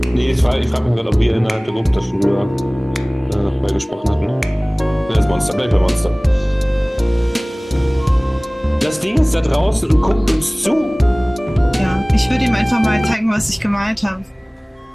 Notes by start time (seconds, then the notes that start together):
Already playing: B1 G3 B3 D4 F4 G#4
0.03 finger snap, closed hi-hat
0.39 D2, kick, closed hi-hat
0.51 closed hi-hat
0.63 closed hi-hat
0.76 closed hi-hat
1.12 B1 G3 G#3 D4 F4 G#4, kick, closed hi-hat
1.19 B3
1.32 B2
1.50 finger snap, closed hi-hat
1.85 B1, kick, closed hi-hat
2.22 C2 G3 D4 D#4 F4 A#4, closed hi-hat
2.58 closed hi-hat
2.96 finger snap, closed hi-hat
3.32 C2, closed hi-hat
3.69 closed hi-hat
3.89 G4 D#5
4.05 D2 A4 F5, closed hi-hat
4.25 C3 F4 D5
4.41 G#1 D#5, finger snap, closed hi-hat
4.62 F#5
4.78 G#3 B3 D#4 F#4 A#4 C#5 A#5, closed hi-hat
5.15 G1 G3 A#3 D4 F4 A4 F5, kick, closed hi-hat
5.51 D5, closed hi-hat
5.71 A1 G3 A3 D4 F4 C5, kick
5.78 A#3
5.88 snare, closed hi-hat
6.25 G1 C5, kick, closed hi-hat
6.61 closed hi-hat
6.97 A#1 G3 A#3 D4 F4 A#4 C5, closed hi-hat
7.35 snare, closed hi-hat
7.70 C2 G3 C4 D4 F4 A#4, closed hi-hat
8.07 C2 C5, kick, closed hi-hat
8.43 closed hi-hat
8.64 D2
8.81 snare, closed hi-hat
9.17 A#1, kick, closed hi-hat
9.54 closed hi-hat
9.90 G1 G3 C4 D4 F4 A#4, kick, closed hi-hat
10.11 cross-stick
10.28 snare, closed hi-hat
10.63 G3 C4 D4 F4 C5 D5, closed hi-hat
11.00 B1 G3 B3 D4 F4 G#4 F5, kick, closed hi-hat
11.36 D5, closed hi-hat
11.56 C2 G3 B3 D4 F4 A#4 F5, kick
11.64 B4
11.73 G5, snare, closed hi-hat
12.10 B1, kick, closed hi-hat
12.46 closed hi-hat
12.82 D2 G3 B3 D4 F4 B4, closed hi-hat
13.04 cross-stick